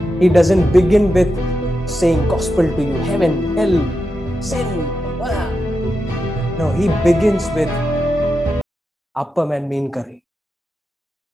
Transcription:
0.00 0.56 A1 medium
0.00 0.53 E3 medium
0.00 0.57 A3 medium
0.00 0.53 E4 medium
0.00 0.57 A4 medium
0.00 0.57 C5 medium
0.00 taiko mid medium
0.30 0.38 A1 soft
0.30 0.46 A4 medium
0.30 0.39 A4 soft
0.30 0.38 C5 soft
0.30 taiko low medium
0.56 5.26 E1 medium
0.56 0.65 E1 medium
0.56 0.73 E3 medium
0.56 1.34 G3 medium
0.56 5.27 B3 medium
0.56 0.82 B3 medium
0.56 5.27 E4 medium
0.56 0.82 G4 medium
0.56 1.36 G4 medium
0.56 5.27 G4 medium
0.56 5.27 B4 medium
0.56 5.26 E5 medium
0.56 taiko loud
0.56 sub drop medium
1.09 1.17 E1 soft
1.09 1.26 G3 medium
1.09 1.18 B3 soft
1.09 1.18 B4 soft
1.09 taiko low medium
1.36 1.44 E1 medium
1.36 1.52 E3 medium
1.36 2.13 B3 medium
1.36 1.61 B3 medium
1.36 1.60 G4 medium
1.36 2.15 B4 medium
1.62 1.70 E1 soft
1.62 1.70 B3 soft
1.62 1.78 B3 medium
1.62 1.71 E5 soft
1.88 1.97 E1 medium
1.88 2.04 G3 medium
1.88 1.96 B3 medium
1.88 1.98 B4 medium
2.14 2.23 E1 medium
2.14 2.30 E3 medium
2.14 2.94 A3 medium
2.14 2.39 B3 medium
2.14 2.39 G4 medium
2.14 2.92 A4 medium
2.14 taiko loud
2.67 2.76 E1 soft
2.67 2.83 G3 medium
2.67 2.76 B3 soft
2.67 2.76 B4 soft
2.67 taiko low medium
2.92 3.02 E1 medium
2.92 3.09 E3 medium
2.92 3.73 E3 medium
2.92 3.19 B3 medium
2.92 3.72 E4 medium
2.92 3.18 G4 medium
3.20 3.28 E1 soft
3.20 3.36 B3 medium
3.20 3.29 B3 medium
3.20 3.28 E5 medium
3.46 3.55 E1 soft
3.46 3.62 G3 medium
3.46 3.55 B3 medium
3.46 3.55 B4 soft
3.71 3.81 E1 medium
3.71 3.88 E3 medium
3.71 4.52 G3 medium
3.71 3.98 B3 medium
3.71 4.49 G4 medium
3.71 3.98 G4 medium
3.71 taiko medium
4.25 4.33 E1 medium
4.25 4.41 G3 medium
4.25 4.34 B3 soft
4.25 4.34 B4 soft
4.25 taiko low medium
4.50 4.60 E1 medium
4.50 4.67 E3 medium
4.50 5.31 B3 medium
4.50 4.76 B3 medium
4.50 4.77 G4 medium
4.50 5.28 B4 medium
4.78 4.87 E1 medium
4.78 4.94 B3 medium
4.78 4.87 B3 medium
4.78 4.87 E5 medium
5.04 5.13 E1 medium
5.04 5.20 G3 medium
5.04 5.13 B3 medium
5.04 5.13 B4 medium
5.30 8.61 E1 medium
5.30 5.39 E1 medium
5.30 5.46 E3 medium
5.30 6.08 A3 medium
5.30 5.55 B3 medium
5.30 8.61 B3 medium
5.30 8.61 E4 medium
5.30 5.55 G4 medium
5.30 6.85 G4 medium
5.30 5.93 A4 medium
5.30 6.85 B4 medium
5.30 6.86 E5 medium
5.30 taiko medium
5.83 5.92 E1 medium
5.83 5.99 G3 medium
5.83 5.92 B3 soft
5.83 5.91 B4 medium
5.83 taiko low medium
6.09 6.17 E1 medium
6.09 6.25 E3 medium
6.09 6.89 G3 medium
6.09 6.34 B3 medium
6.09 6.34 G4 medium
6.09 6.87 G4 medium
6.09 taiko low-mid medium
6.36 6.44 E1 medium
6.36 6.52 B3 medium
6.36 6.44 B3 medium
6.36 6.44 E5 medium
6.36 taiko low-mid medium
6.62 6.71 E1 medium
6.62 6.78 G3 medium
6.62 6.71 B3 medium
6.62 6.71 B4 medium
6.62 taiko low medium
6.87 6.97 E1 medium
6.87 7.04 E3 medium
6.87 7.13 G#3 medium
6.87 7.66 E4 medium
6.87 7.13 G#4 medium
6.87 8.61 G#4 medium
6.87 8.61 D5 medium
6.87 7.65 E5 loud
6.87 8.61 E5 medium
6.87 taiko loud
7.40 7.50 E1 medium
7.40 7.56 G#3 medium
7.40 7.50 G#3 medium
7.40 7.49 B4 medium
7.68 7.76 E1 medium
7.68 7.84 E3 medium
7.68 7.93 G#3 medium
7.68 8.47 D4 medium
7.68 7.92 G#4 medium
7.68 8.47 D5 loud
7.94 8.02 E1 medium
7.94 8.03 G#3 medium
7.94 8.10 B3 medium
7.94 8.03 D5 medium
8.20 8.28 E1 medium
8.20 8.36 G#3 medium
8.20 8.29 G#3 medium
8.20 8.28 B4 medium
8.46 8.54 E1 medium
8.46 8.61 E3 medium
8.46 8.61 G#3 medium
8.46 8.61 B3 medium
8.46 8.61 G#4 medium
8.46 8.61 B4 loud
8.46 taiko medium

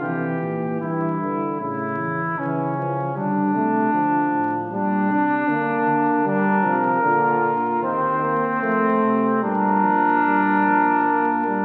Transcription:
0.01 0.39 C3 medium
0.01 0.78 E3 medium
0.01 0.77 G4 medium
0.42 0.81 A#2 medium
0.81 1.43 G2 medium
0.81 1.20 E3 medium
0.81 1.58 E4 medium
1.21 1.59 D3 soft
1.60 2.01 A2 medium
1.60 2.21 C#3 medium
1.60 2.40 E4 medium
1.99 2.40 E3 medium
2.38 3.15 C#3 medium
2.38 2.76 E3 medium
2.38 3.16 C#4 medium
2.78 3.15 F3 medium
3.15 3.56 D3 medium
3.15 3.56 G3 medium
3.15 4.54 D4 medium
3.54 3.92 C3 medium
3.54 3.93 A3 medium
3.93 4.31 D3 medium
3.93 4.69 F3 medium
4.32 4.70 A2 medium
4.71 5.08 A#2 medium
4.71 5.12 G3 medium
4.71 6.23 D4 medium
5.09 5.47 C3 medium
5.09 5.50 D4 medium
5.48 5.86 D3 medium
5.48 6.24 A#3 medium
5.87 6.25 D3 medium
6.25 6.64 D3 medium
6.25 6.66 G3 medium
6.25 6.76 D4 medium
6.25 7.78 A#4 medium
6.65 7.03 C3 medium
6.65 7.02 F3 medium
7.03 7.42 A#2 medium
7.03 7.53 D3 medium
7.03 7.79 F4 medium
7.43 7.81 A#2 medium
7.82 8.33 D#2 medium
7.82 8.19 D#3 medium
7.82 9.41 C4 medium
7.82 8.61 C5 medium
8.21 8.64 A#3 medium
8.62 9.00 F2 medium
8.62 9.44 A3 medium
8.62 9.42 C5 medium
9.03 9.45 C3 medium
9.43 11.64 A#2 medium
9.43 9.86 G3 medium
9.43 11.64 D4 medium
9.43 11.64 A#4 medium
9.84 10.25 F3 medium
10.26 10.66 G3 medium
10.66 11.05 F3 medium
11.06 11.46 A#3 medium
11.47 11.64 G3 medium

